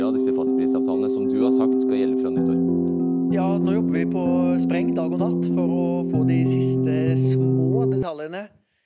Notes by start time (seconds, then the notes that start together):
Already playing: C4
0.15 G4
0.47 C4
0.94 G4
1.25 C4
1.41 C4 G4
1.73 C4
1.89 G4
2.37 F3 C4
2.68 F4
2.99 C4
3.30 F3
3.48 F4
3.63 C4
3.95 G#4
4.25 F3 C4
4.73 F4
5.04 C4
5.20 F3 F4
5.51 C4
5.66 G4
6.13 C3 C4
6.46 G4
6.77 C4
7.07 C3
7.24 G4
7.41 C4
7.72 G4